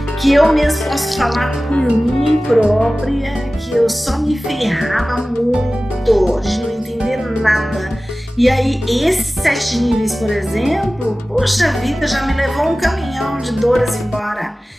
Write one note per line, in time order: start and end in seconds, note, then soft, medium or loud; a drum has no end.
0.00 0.57 G1 medium
0.00 0.20 D3 medium
0.00 0.20 D4 medium
0.00 0.20 D5 medium
0.07 0.27 F#3 medium
0.07 0.26 D4 medium
0.07 0.26 G4 loud
0.07 cowbell loud
0.07 high conga soft
0.07 claves medium
0.07 maracas medium
0.26 0.56 G3 medium
0.26 0.56 F#4 medium
0.26 0.61 F#4 medium
0.26 0.61 A4 loud
0.26 0.57 B4 medium
0.26 high conga soft
0.26 maracas medium
0.44 0.63 G3 medium
0.44 cowbell medium
0.44 high conga medium
0.44 maracas medium
0.62 1.13 D2 loud
0.62 0.92 D3 medium
0.62 0.93 D4 medium
0.62 0.80 E4 medium
0.62 0.80 G4 loud
0.62 0.93 D5 medium
0.62 cowbell medium
0.62 low conga medium
0.62 claves medium
0.62 maracas soft
0.80 1.11 A3 medium
0.80 1.33 D4 medium
0.80 1.32 G4 loud
0.80 cowbell loud
0.80 high conga soft
0.80 maracas medium
0.98 1.28 G3 medium
0.98 1.29 G4 medium
0.98 1.29 F#5 medium
0.98 high conga soft
0.98 maracas medium
1.17 2.03 D2 loud
1.17 cowbell medium
1.17 high conga medium
1.17 claves medium
1.17 maracas medium
1.35 1.50 D3 medium
1.35 1.55 G3 medium
1.35 1.54 B3 medium
1.35 1.51 D4 medium
1.35 1.53 D4 medium
1.35 1.51 D5 medium
1.35 high conga medium
1.35 maracas soft
1.53 1.69 D3 medium
1.53 1.73 A3 medium
1.53 1.73 C4 medium
1.53 1.69 D4 medium
1.53 1.69 D5 medium
1.53 cowbell loud
1.53 maracas medium
1.71 2.02 F#3 medium
1.71 2.09 B3 medium
1.71 2.08 D4 loud
1.71 2.02 F#4 medium
1.71 2.02 A4 medium
1.71 high conga soft
1.90 cowbell medium
1.90 high conga medium
1.90 claves medium
1.90 maracas medium
2.08 2.59 A1 medium
2.08 2.38 F#3 medium
2.08 2.78 D4 medium
2.08 2.38 F#4 medium
2.08 2.78 F#4 loud
2.08 2.38 A4 medium
2.08 cowbell medium
2.08 high conga medium
2.08 maracas soft
2.26 2.35 E3 medium
2.26 cowbell loud
2.26 high conga soft
2.26 claves medium
2.26 maracas medium
2.44 2.74 D3 loud
2.44 2.64 D3 medium
2.44 2.74 D4 medium
2.44 2.75 D5 loud
2.44 cowbell medium
2.44 high conga soft
2.44 maracas medium
2.62 3.48 G1 loud
2.62 cowbell medium
2.62 high conga medium
2.62 maracas medium
2.80 2.95 D3 medium
2.80 2.90 F#3 medium
2.80 2.96 D4 medium
2.80 2.96 D5 medium
2.80 high conga medium
2.80 maracas soft
2.98 3.50 F#3 medium
2.98 3.51 A3 medium
2.98 3.51 B3 medium
2.98 cowbell medium
2.98 maracas medium
3.17 high conga soft
3.35 3.53 F#4 medium
3.35 3.53 B4 medium
3.35 3.53 D5 medium
3.35 3.53 F#5 medium
3.35 cowbell medium
3.35 high conga medium
3.35 maracas medium
3.53 4.04 D2 medium
3.53 3.72 E4 medium
3.53 3.72 E5 medium
3.53 cowbell medium
3.53 low conga medium
3.53 maracas soft
3.72 3.88 F#3 soft
3.72 3.88 A3 soft
3.72 3.89 B3 soft
3.72 4.06 D4 medium
3.72 4.06 G4 soft
3.72 4.06 B4 soft
3.72 4.06 D5 medium
3.72 cowbell loud
3.72 high conga soft
3.72 low conga medium
3.72 maracas medium
3.90 high conga soft
4.08 4.94 D2 medium
4.08 cowbell medium
4.08 high conga medium
4.08 maracas medium
4.26 high conga medium
4.26 maracas soft
4.44 4.97 E3 medium
4.44 4.97 F#3 medium
4.44 4.97 C4 medium
4.44 4.63 F#4 medium
4.44 4.63 C5 medium
4.44 4.63 D5 medium
4.44 4.63 F#5 loud
4.44 cowbell loud
4.44 high conga soft
4.44 maracas medium
4.63 4.81 E4 medium
4.63 4.81 E5 medium
4.63 high conga soft
4.63 maracas medium
4.81 5.16 D4 medium
4.81 5.15 F#4 medium
4.81 5.15 A4 medium
4.81 5.15 D5 medium
4.81 cowbell medium
4.81 high conga loud
4.81 maracas medium
4.99 5.50 D2 medium
4.99 cowbell medium
4.99 high conga loud
4.99 maracas soft
5.17 cowbell loud
5.17 high conga soft
5.17 maracas medium
5.36 cowbell medium
5.36 high conga soft
5.54 6.39 G1 loud
5.54 5.72 A4 medium
5.54 5.72 D5 medium
5.54 5.72 F#5 medium
5.54 5.72 A5 loud
5.54 cowbell medium
5.54 high conga medium
5.54 maracas medium
5.72 5.90 G4 medium
5.72 5.90 G5 medium
5.72 high conga medium
5.72 maracas soft
5.90 6.42 F#3 medium
5.90 6.43 A3 medium
5.90 6.43 B3 medium
5.90 6.25 F#4 medium
5.90 6.25 B4 medium
5.90 6.25 D5 medium
5.90 6.25 F#5 medium
5.90 cowbell medium
5.90 high conga soft
5.90 maracas medium
6.09 high conga soft
6.09 maracas medium
6.27 cowbell medium
6.27 high conga medium
6.27 maracas medium
6.45 6.97 D2 medium
6.45 6.97 F#4 medium
6.45 6.97 B4 medium
6.45 6.97 D5 medium
6.45 6.96 F#5 medium
6.45 cowbell medium
6.45 low conga medium
6.45 maracas soft
6.63 cowbell medium
6.63 high conga soft
6.63 maracas medium
6.82 high conga soft
6.82 maracas medium
7.00 7.86 D2 medium
7.00 7.18 G4 medium
7.00 7.18 B4 medium
7.00 7.18 D5 medium
7.00 7.18 G5 medium
7.00 cowbell medium
7.00 high conga medium
7.00 maracas medium
7.18 7.52 E4 medium
7.18 7.52 E5 medium
7.18 high conga medium
7.18 maracas soft
7.36 7.88 E3 medium
7.36 7.89 F#3 medium
7.36 7.89 C4 medium
7.36 cowbell loud
7.36 maracas medium
7.54 7.89 D4 medium
7.54 7.89 F#4 medium
7.54 7.89 A4 medium
7.54 7.89 D5 medium
7.54 high conga soft
7.54 maracas medium
7.72 cowbell medium
7.72 high conga medium
7.72 maracas medium
7.91 8.42 A1 medium
7.91 cowbell medium
7.91 high conga medium
7.91 maracas soft
8.09 cowbell medium
8.09 high conga soft
8.09 maracas medium
8.28 cowbell medium
8.28 high conga soft
8.28 maracas medium
8.46 9.32 G1 medium
8.46 cowbell medium
8.46 high conga medium
8.46 maracas medium
8.64 high conga medium
8.64 maracas soft
8.82 9.06 F#3 medium
8.82 9.07 A3 medium
8.82 9.07 B3 medium
8.82 cowbell medium
8.82 maracas medium
9.01 high conga soft
9.01 maracas medium
9.19 cowbell medium
9.19 high conga medium
9.19 maracas medium
9.37 9.88 D2 loud
9.37 9.88 G4 medium
9.37 9.88 B4 medium
9.37 9.88 D5 medium
9.37 9.88 G5 medium
9.37 cowbell medium
9.37 low conga medium
9.37 maracas soft
9.56 cowbell loud
9.56 high conga soft
9.56 maracas medium
9.73 9.90 F#3 soft
9.73 9.90 A3 medium
9.73 9.90 B3 medium
9.73 high conga soft
9.73 maracas medium
9.91 10.77 D2 medium
9.91 10.10 A4 medium
9.91 10.09 A5 loud
9.91 cowbell medium
9.91 high conga medium
9.91 maracas medium
10.10 10.44 F#4 medium
10.10 10.44 C5 medium
10.10 10.44 D5 medium
10.10 10.44 F#5 medium
10.10 high conga medium
10.10 maracas soft
10.28 cowbell loud
10.28 high conga soft
10.28 maracas medium
10.46 10.71 E3 medium
10.46 10.71 F#3 soft
10.46 10.71 C4 medium
10.46 10.81 E4 medium
10.46 10.81 E5 medium
10.46 high conga soft
10.46 maracas medium
10.65 cowbell medium
10.65 high conga medium
10.65 maracas medium
10.83 11.34 A1 loud
10.83 cowbell medium
10.83 high conga loud
10.83 maracas soft
11.01 11.18 E3 soft
11.01 11.18 F#3 soft
11.01 11.18 C4 soft
11.01 cowbell medium
11.01 high conga soft
11.01 maracas medium
11.20 cowbell medium
11.20 high conga soft
11.38 12.24 G1 loud
11.38 cowbell medium
11.38 high conga medium
11.38 maracas medium
11.57 high conga medium
11.57 maracas soft
11.74 12.64 F#3 medium
11.74 12.64 A3 medium
11.74 12.65 B3 medium
11.74 11.92 F#5 loud
11.74 cowbell loud
11.74 maracas medium
11.93 12.11 E5 loud
11.93 high conga soft
12.11 12.29 F#5 loud
12.11 cowbell medium
12.11 high conga medium
12.11 maracas medium
12.29 12.81 D2 medium
12.29 12.47 A5 medium
12.29 cowbell medium
12.29 low conga medium
12.29 maracas soft
12.47 12.66 B5 medium
12.47 cowbell medium
12.47 high conga soft
12.47 maracas medium
12.66 12.82 F#3 soft
12.66 12.83 A3 soft
12.66 12.83 B3 medium
12.66 12.84 A5 medium
12.66 high conga soft
12.84 13.70 D2 loud
12.84 13.02 G5 medium
12.84 cowbell medium
12.84 high conga medium
12.84 maracas medium
13.02 13.20 F#5 medium
13.02 high conga medium
13.02 maracas soft
13.20 13.45 E3 medium
13.20 13.45 F#3 medium
13.20 13.45 C4 medium
13.20 13.39 E5 medium
13.20 cowbell loud
13.20 maracas medium
13.39 13.57 A4 medium
13.39 high conga soft
13.39 maracas medium
13.57 13.75 C5 medium
13.57 cowbell medium
13.57 high conga medium
13.57 maracas medium
13.75 14.19 A1 loud
13.75 13.93 E5 medium
13.75 cowbell medium
13.75 high bongo medium
13.75 high conga loud
13.75 maracas soft
13.88 high bongo loud
13.93 14.19 F#5 medium
13.93 cowbell loud
13.93 high conga soft
13.93 maracas medium
14.00 high bongo medium
14.12 cowbell medium
14.12 low bongo medium
14.12 high conga soft
14.12 maracas medium